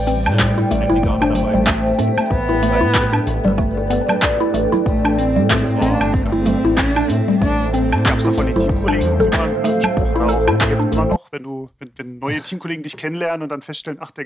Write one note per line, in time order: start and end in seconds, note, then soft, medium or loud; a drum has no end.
0.00 0.28 A1 loud
0.00 11.16 A3 medium
0.00 0.79 D5 medium
0.00 11.16 G5 medium
0.07 1.00 G3 medium
0.07 0.18 C4 medium
0.07 open hi-hat medium
0.07 cabasa medium
0.17 2.31 C5 medium
0.26 0.65 A2 medium
0.26 11.16 A4 medium
0.26 cabasa soft
0.26 low woodblock medium
0.39 kick loud
0.39 clap loud
0.39 cabasa soft
0.58 0.65 E4 medium
0.58 cabasa soft
0.71 0.84 A1 loud
0.71 0.88 A3 medium
0.71 open hi-hat medium
0.71 high bongo medium
0.71 cabasa medium
0.83 3.34 E5 medium
0.89 1.44 G1 medium
0.89 1.02 E4 medium
0.89 cabasa soft
1.03 2.27 A3 loud
1.03 kick loud
1.03 cabasa soft
1.21 1.34 D4 medium
1.21 high conga medium
1.21 cabasa soft
1.21 low woodblock medium
1.35 open hi-hat loud
1.35 low conga medium
1.35 cabasa medium
1.53 1.92 A1 medium
1.53 1.61 G3 medium
1.53 cabasa soft
1.66 1.84 A3 loud
1.66 kick loud
1.66 clap loud
1.66 cabasa soft
1.86 cabasa soft
1.98 2.12 A2 medium
1.98 2.09 C4 medium
1.98 open hi-hat medium
1.98 high bongo medium
1.98 cabasa medium
2.17 high conga medium
2.17 cabasa soft
2.17 low woodblock medium
2.31 2.83 A1 loud
2.31 3.54 B3 loud
2.31 kick loud
2.31 cabasa soft
2.49 2.57 E4 medium
2.49 cabasa soft
2.63 2.79 A3 medium
2.63 open hi-hat medium
2.63 cabasa medium
2.75 4.87 B4 medium
2.80 3.20 A2 medium
2.80 2.94 E4 medium
2.80 5.90 D5 medium
2.80 cabasa soft
2.94 kick loud
2.94 clap loud
2.94 cabasa soft
3.13 3.26 D4 medium
3.13 cabasa soft
3.13 low woodblock medium
3.27 3.39 A1 loud
3.27 open hi-hat medium
3.27 high bongo medium
3.27 cabasa medium
3.44 3.99 G1 medium
3.44 3.52 G3 medium
3.44 low conga loud
3.44 cabasa soft
3.58 3.76 A3 loud
3.58 kick loud
3.58 cabasa soft
3.77 high bongo medium
3.77 cabasa soft
3.90 4.01 B3 medium
3.90 open hi-hat medium
3.90 cabasa medium
4.08 high conga medium
4.08 low conga loud
4.08 cabasa soft
4.08 low woodblock medium
4.22 kick loud
4.22 clap loud
4.22 cabasa soft
4.40 4.48 E4 medium
4.40 high conga medium
4.40 cabasa soft
4.54 4.67 A1 loud
4.54 4.71 A3 medium
4.54 open hi-hat medium
4.54 high bongo soft
4.54 cabasa medium
4.72 4.85 E4 medium
4.72 high conga medium
4.72 low conga medium
4.72 cabasa soft
4.86 5.38 A1 loud
4.86 5.19 A3 loud
4.86 kick loud
4.86 cabasa soft
5.04 5.17 D4 medium
5.04 cabasa soft
5.04 low woodblock medium
5.18 5.49 C4 loud
5.18 open hi-hat medium
5.18 cabasa medium
5.36 5.75 A2 medium
5.36 5.44 G3 medium
5.36 cabasa soft
5.50 5.68 A3 loud
5.50 5.80 C4 loud
5.50 kick loud
5.50 clap loud
5.50 cabasa soft
5.70 cabasa soft
5.81 5.94 A1 loud
5.81 5.92 C4 medium
5.81 6.15 D4 loud
5.81 open hi-hat medium
5.81 high bongo medium
5.81 cabasa medium
6.01 6.55 G1 medium
6.01 11.16 C5 loud
6.01 7.42 E5 medium
6.01 cabasa soft
6.01 low woodblock medium
6.13 6.24 C4 loud
6.13 kick loud
6.13 cabasa soft
6.22 6.31 A3 medium
6.30 6.78 C4 loud
6.30 6.40 E4 medium
6.30 high conga medium
6.30 cabasa soft
6.45 6.63 A3 medium
6.45 open hi-hat medium
6.45 low conga loud
6.45 cabasa medium
6.64 7.03 A1 loud
6.64 6.77 E4 medium
6.64 cabasa soft
6.76 7.10 D4 loud
6.76 kick loud
6.76 clap loud
6.76 cabasa soft
6.96 7.09 D4 medium
6.96 cabasa soft
6.96 low woodblock medium
7.09 7.22 A2 medium
7.09 7.40 C4 loud
7.09 open hi-hat medium
7.09 high bongo medium
7.09 cabasa medium
7.28 7.36 G3 medium
7.28 high conga medium
7.28 cabasa soft
7.41 7.94 A1 loud
7.41 7.59 A3 loud
7.41 7.71 D4 loud
7.41 kick loud
7.41 cabasa soft
7.61 cabasa soft
7.73 8.39 C4 loud
7.73 7.84 C4 medium
7.73 open hi-hat medium
7.73 cabasa medium
7.92 8.30 A2 medium
7.92 cabasa soft
7.92 low woodblock medium
8.05 kick loud
8.05 clap medium
8.05 cabasa soft
8.25 8.32 E4 medium
8.25 cabasa soft
8.37 8.50 A1 loud
8.37 8.71 A3 medium
8.37 8.54 A3 medium
8.37 open hi-hat medium
8.37 high bongo medium
8.37 cabasa medium
8.56 9.01 G1 medium
8.56 8.69 E4 medium
8.56 9.96 F5 medium
8.56 low conga loud
8.56 cabasa soft
8.69 9.33 G3 medium
8.69 kick loud
8.69 cabasa soft
8.88 9.01 D4 medium
8.88 high bongo medium
8.88 cabasa soft
8.88 low woodblock medium
9.01 9.21 E2 medium
9.01 open hi-hat medium
9.01 cabasa medium
9.20 9.29 G1 medium
9.20 9.33 A4 medium
9.20 high conga medium
9.20 low conga loud
9.20 cabasa soft
9.33 9.51 A3 medium
9.33 kick loud
9.33 clap loud
9.33 cabasa soft
9.52 high conga medium
9.52 cabasa soft
9.64 9.82 A3 medium
9.64 open hi-hat medium
9.64 high bongo medium
9.64 cabasa medium
9.83 high conga medium
9.83 low conga medium
9.83 cabasa soft
9.83 low woodblock medium
9.97 10.49 A1 loud
9.97 kick loud
9.97 cabasa soft
10.16 10.23 E4 medium
10.16 cabasa soft
10.28 10.46 A4 loud
10.28 open hi-hat medium
10.28 cabasa medium
10.47 10.86 A2 loud
10.47 10.60 E4 medium
10.47 cabasa soft
10.47 low woodblock medium
10.61 kick loud
10.61 clap loud
10.61 cabasa soft
10.79 10.92 D4 medium
10.79 cabasa soft
10.92 11.05 A1 loud
10.92 11.16 E5 medium
10.92 open hi-hat medium
10.92 high bongo medium
10.92 cabasa medium
11.11 11.16 G1 medium
11.11 11.16 G3 medium
11.11 cabasa soft